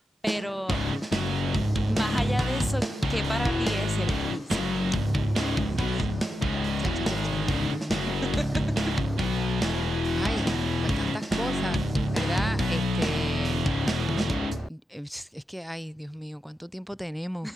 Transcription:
0.27 snare
0.69 picked electric bass C#1, overdriven electric guitar C#2 G#2 C#3, kick, open hi-hat
0.90 muted overdriven electric guitar stroke, muted picked electric bass stroke, muted distorted electric guitar stroke
1.02 snare
1.11 picked electric bass F#1, overdriven electric guitar F#2 C#3 F#3, snare, open hi-hat
1.54 picked electric bass C#1, overdriven electric guitar C#2 G#2, kick, open hi-hat
1.76 picked electric bass C#1, overdriven electric guitar C#2 G#2, kick
1.96 picked electric bass C#1, overdriven electric guitar C#2 G#2 C#3, snare, open hi-hat
2.17 picked electric bass C#1, overdriven electric guitar C#2 G#2, kick
2.38 picked electric bass B1, overdriven electric guitar B2 F#3 B3, kick, open hi-hat
2.60 picked electric bass C#1, overdriven electric guitar C#2 G#2, kick
2.82 snare, open hi-hat
3.02 picked electric bass C#1, overdriven electric guitar C#2 G#2 C#3, kick
3.24 open hi-hat
3.45 picked electric bass E1, overdriven electric guitar E2 B2 E3, kick
3.66 picked electric bass G#1, overdriven electric guitar G#2 D#3 G#3, snare, open hi-hat
4.08 picked electric bass C#1, overdriven electric guitar C#2 G#2 C#3, kick, open hi-hat
4.30 muted overdriven electric guitar stroke, muted picked electric bass stroke, muted distorted electric guitar stroke
4.51 picked electric bass F#1, overdriven electric guitar F#2 C#3 F#3, snare, open hi-hat
4.94 picked electric bass C#1, overdriven electric guitar C#2 G#2, kick, open hi-hat
5.15 picked electric bass C#1, overdriven electric guitar C#2 G#2, kick
5.36 picked electric bass C#1, overdriven electric guitar C#2 G#2 C#3, snare, open hi-hat
5.57 picked electric bass C#1, overdriven electric guitar C#2 G#2, kick
5.78 picked electric bass B1, overdriven electric guitar B2 F#3 B3, kick, open hi-hat
6.00 picked electric bass C#1, overdriven electric guitar C#2 G#2, kick
6.21 snare, open hi-hat
6.41 picked electric bass C#1, overdriven electric guitar C#2 G#2 C#3, kick
6.64 open hi-hat
6.84 picked electric bass E1, overdriven electric guitar E2 B2 E3, kick
7.05 picked electric bass G#1, overdriven electric guitar G#2 D#3 G#3, snare, open hi-hat
7.48 picked electric bass C#1, overdriven electric guitar C#2 G#2 C#3, kick, open hi-hat
7.69 muted picked electric bass stroke, muted overdriven electric guitar stroke, muted distorted electric guitar stroke
7.81 snare
7.90 picked electric bass F#1, overdriven electric guitar F#2 C#3 F#3, snare, open hi-hat
8.34 picked electric bass C#1, overdriven electric guitar C#2 G#2, kick, open hi-hat
8.55 picked electric bass C#1, overdriven electric guitar C#2 G#2, kick
8.75 picked electric bass C#1, overdriven electric guitar C#2 G#2 C#3, snare, open hi-hat
8.98 picked electric bass C#1, overdriven electric guitar C#2 G#2, kick
9.19 picked electric bass B1, overdriven electric guitar B2 F#3 B3, kick, open hi-hat
9.61 picked electric bass E1, overdriven electric guitar E2 B2 E3, snare, open hi-hat
10.05 open hi-hat
10.25 picked electric bass C#1, overdriven electric guitar C#2 G#2 C#3, kick
10.36 snare
10.46 picked electric bass E1, overdriven electric guitar E2 B2 E3, snare, open hi-hat
10.88 picked electric bass C#1, overdriven electric guitar C#2 G#2 C#3, kick, open hi-hat
11.10 muted overdriven electric guitar stroke, muted picked electric bass stroke, muted distorted electric guitar stroke
11.22 snare
11.31 picked electric bass F#1, overdriven electric guitar F#2 C#3 F#3, snare, open hi-hat
11.74 picked electric bass C#1, overdriven electric guitar C#2 G#2, kick, open hi-hat
11.95 picked electric bass C#1, overdriven electric guitar C#2 G#2, kick
12.16 picked electric bass C#1, overdriven electric guitar C#2 G#2 C#3, snare, open hi-hat
12.38 picked electric bass C#1, overdriven electric guitar C#2 G#2, kick
12.59 picked electric bass B1, overdriven electric guitar B2 F#3 B3, kick, open hi-hat
13.01 picked electric bass E1, overdriven electric guitar E2 B2 E3, snare, open hi-hat
13.45 open hi-hat
13.65 picked electric bass C#1, overdriven electric guitar C#2 G#2 C#3, kick
13.86 picked electric bass E1, overdriven electric guitar E2 B2 E3, snare, open hi-hat
14.09 high tom
14.20 snare
14.29 picked electric bass C#1, overdriven electric guitar C#2 G#2 C#3, kick, closed hi-hat
14.50 picked electric bass C#1, closed hi-hat

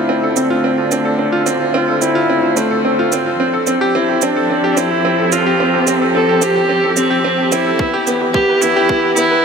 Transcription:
Already playing: cello section D2, string quartet D3 D4 A4, upright piano C4 F4 A4, viola E4
0.09 upright piano C4
0.23 upright piano A4
0.36 upright piano C4, viola C4, shaker
0.50 upright piano F4
0.64 upright piano C4
0.78 upright piano F4
0.91 upright piano C4, viola D4, shaker
0.97 string quartet C5
1.05 upright piano A4
1.19 upright piano C4
1.32 upright piano F4
1.46 upright piano C4, shaker
1.60 upright piano F4
1.74 upright piano C4, viola F4
1.88 upright piano A4
2.01 upright piano C4, viola E4, shaker
2.15 upright piano F4
2.29 upright piano C4
2.43 upright piano F4
2.56 viola A3, upright piano C4, shaker
2.71 upright piano A4
2.85 upright piano C4
2.99 upright piano F4
3.12 viola C4, upright piano C4, shaker
3.26 upright piano F4
3.39 cello section F2, string quartet F3, upright piano C4
3.54 upright piano A4
3.66 string quartet C4, upright piano C4, shaker
3.81 upright piano G4
3.95 upright piano C4, viola E4
4.09 upright piano G4
4.16 string quartet A4
4.22 upright piano C4, viola D4, shaker
4.36 upright piano A4
4.47 upright piano C4, string quartet G4
4.64 upright piano G4
4.77 upright piano C4, viola E4, shaker
4.91 upright piano G4
5.05 upright piano C4
5.18 upright piano A4
5.32 upright piano C4, viola F4, shaker
5.46 upright piano G4
5.60 upright piano C4
5.74 upright piano G4
5.87 upright piano C4, shaker
6.02 upright piano A4
6.15 upright piano C4, viola A4
6.29 upright piano G4
6.42 upright piano C4, viola G4, shaker
6.55 upright piano G4
6.69 upright piano C4
6.83 upright piano A4
6.97 upright piano C4, viola C4, shaker
7.10 upright piano G4
7.24 upright piano C4
7.38 upright piano G4
7.52 upright piano C4, viola E4, shaker
7.66 upright piano A4
7.79 cello section E2, string quartet E3, upright piano B3, kick
7.94 upright piano G4
8.07 upright piano B3, shaker
8.21 upright piano G4
8.34 upright piano B3, viola G4, string quartet B4, kick
8.43 string quartet E4
8.49 upright piano B4
8.61 upright piano B3, viola E4, shaker
8.76 upright piano G4
8.89 upright piano B3, kick
9.04 upright piano G4
9.15 upright piano B3, viola E4, shaker
9.31 upright piano B4

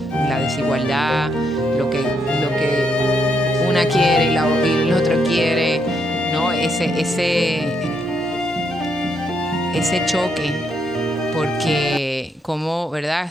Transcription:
Already playing: grand piano A#1 F2 A#3
0.11 grand piano D#2, cello D#4, violin G5
0.36 grand piano A#2, violin F5
0.60 grand piano A#3, cello G4, violin A#4 D#5
0.85 grand piano A#2, violin D5
1.08 grand piano D#2, cello G4, violin C5
1.32 grand piano A#3, violin A#4
1.57 grand piano A#2, violin A#4 C5
1.82 grand piano A#3
1.94 violin D5
2.04 grand piano C2, cello G#4, violin D#5
2.27 grand piano C3, violin F5
2.50 grand piano G#3, violin G#4 D#5, cello A#4
2.76 grand piano C3
2.99 grand piano C2, cello G#4
3.23 grand piano G#3
3.46 grand piano C3, violin G#4
3.70 grand piano G#3
3.93 grand piano D#2, cello G4, violin A#4 G5
4.16 grand piano A#2, violin F5
4.39 grand piano A#3, violin A#4 D#5
4.63 grand piano A#2, violin D5
4.88 grand piano D#2, violin A#4 C5
5.13 grand piano A#3
5.26 violin D5
5.36 grand piano A#2, violin A#4 D#5
5.62 grand piano A#3, violin C5
5.86 grand piano F2, cello D4, violin A#4 F5
6.14 grand piano F3
6.38 grand piano A#3
6.63 grand piano F3
6.85 grand piano F2, violin A4
7.10 grand piano C3
7.34 grand piano A3, violin C5
7.59 grand piano C3, violin D#5
7.83 grand piano A#1, cello F4, violin D5 F5
8.08 grand piano D4, violin D#5
8.32 grand piano F4, violin F5
8.56 grand piano F2
8.71 violin G5
8.80 grand piano D4, cello D4, violin D5 F5
9.04 grand piano F2
9.18 violin G5
9.28 grand piano F4, cello F4, violin F5 A5
9.52 grand piano F2, violin A#5
9.75 grand piano A#1, cello A#4, violin D#5 F5
9.99 grand piano D#4, violin D5
10.23 grand piano G4, violin D#5
10.37 violin D5
10.47 grand piano A#2, violin D#5
10.71 grand piano D#4, cello G4, violin A#4 F5
10.95 grand piano A#2, violin D#5
11.19 grand piano G4, violin D#5
11.43 grand piano A#2, violin G5
11.66 grand piano A#1, cello F4, violin D5 F5
11.91 grand piano D4, violin G5

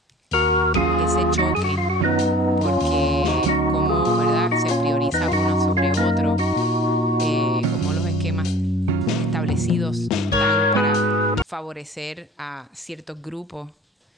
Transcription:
0.31 tonewheel organ D#2 F#4 A#4, open hi-hat
0.74 hollow-body jazz guitar D#3 F#3 C#4 F4, tonewheel organ F4 G#4, kick, ride
1.38 tonewheel organ D#4 F#4
1.55 tonewheel organ F#2 G#4, open hi-hat
1.64 tonewheel organ F#4
1.77 tonewheel organ F4
1.90 tonewheel organ F#4
2.01 hollow-body jazz guitar D#3 F#3 C#4 F4, tonewheel organ D#4
2.05 tonewheel organ B3
2.19 closed hi-hat
2.61 tonewheel organ F4, open hi-hat
2.66 tonewheel organ C#4
2.80 tonewheel organ D#2, open hi-hat
3.24 tonewheel organ D#4 F#4, snare
3.43 tonewheel organ D2, hollow-body jazz guitar F#3 C#4, closed hi-hat
3.48 tonewheel organ D#4 F#4
3.89 tonewheel organ F4 G#4
4.05 tonewheel organ A#2, open hi-hat
4.51 tonewheel organ D#4 F#4
4.68 tonewheel organ C#4 F4, closed hi-hat
5.11 tonewheel organ E2 B3 D#4, open hi-hat
5.28 tonewheel organ F#2 F4, open hi-hat
5.33 tonewheel organ D#4 F#4
5.77 tonewheel organ C#4 F4
5.94 tonewheel organ A#3 D#4, closed hi-hat
6.38 tonewheel organ D#4 F#4, open hi-hat
6.56 tonewheel organ A#2, open hi-hat
7.20 closed hi-hat
7.63 hollow-body jazz guitar D#3 F#3 C#4 F4, open hi-hat
7.81 tonewheel organ F#2, open hi-hat
8.45 closed hi-hat
8.88 hollow-body jazz guitar D#3 F#3 C#4 F4
9.06 tonewheel organ A#2, snare
9.48 floor tom
9.70 high tom
10.11 tonewheel organ G2, snare
10.31 tonewheel organ G#2 A#4 C#5, kick, crash
10.75 hollow-body jazz guitar G#3 B3 F#4, tonewheel organ G#4 B4
10.94 closed hi-hat
11.37 tonewheel organ A#4, kick, ride

